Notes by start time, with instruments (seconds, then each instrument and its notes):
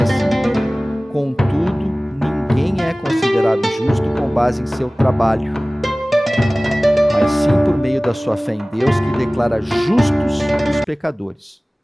0.00 grand piano D2, darbuka dum, frame drum
0.09 oud C4
0.20 oud D4
0.31 oud C4
0.44 oud B3
0.54 oud A3, darbuka tek, frame drum
0.70 darbuka ka
0.84 darbuka ka
1.11 darbuka ka
1.39 grand piano D2, darbuka dum, frame drum
1.66 darbuka tek, frame drum
1.94 darbuka ka
2.21 grand piano D2, darbuka tek, frame drum
2.49 grand piano D2, darbuka dum, frame drum
2.78 oud F4
3.05 oud F4, darbuka tek, frame drum
3.10 oud E4
3.19 oud G4, darbuka ka
3.33 darbuka ka
3.60 oud A4, darbuka ka
3.87 grand piano D2, darbuka dum, frame drum
4.15 darbuka tek, frame drum
4.44 darbuka ka
4.72 darbuka tek, frame drum
4.99 grand piano D2, darbuka dum, frame drum
5.54 darbuka tek, frame drum
5.69 darbuka ka
5.83 oud C5, darbuka ka
6.12 oud D5
6.26 oud E5
6.33 grand piano D2, oud E5
6.38 oud E5, frame drum, darbuka dum
6.50 oud E5
6.55 oud E5
6.64 oud E5, darbuka tek, frame drum
6.71 oud E5
6.83 oud D5
6.94 oud D5, darbuka ka
7.10 oud D4
7.21 grand piano D2, darbuka tek, frame drum
7.48 grand piano D2, darbuka dum, frame drum
7.63 darbuka ka
7.76 darbuka ka
8.04 darbuka tek, frame drum
8.18 darbuka ka
8.32 darbuka tek
8.46 darbuka ka
8.60 darbuka tek
8.73 darbuka ka
8.80 oud G4
8.87 grand piano D2, oud F4, frame drum, darbuka dum
9.14 darbuka tek, frame drum
9.71 oud F4, darbuka tek, frame drum
9.97 grand piano D2, oud D4, frame drum, darbuka dum
10.40 oud D4
10.49 oud D4
10.54 darbuka tek, frame drum
10.59 oud D4
10.66 oud D4
10.73 oud D4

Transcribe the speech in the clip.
assim: Contudo, ninguém é considerado justo com base em seu trabalho, mas sim por meio da sua fé em Deus, que declara justos os pecadores.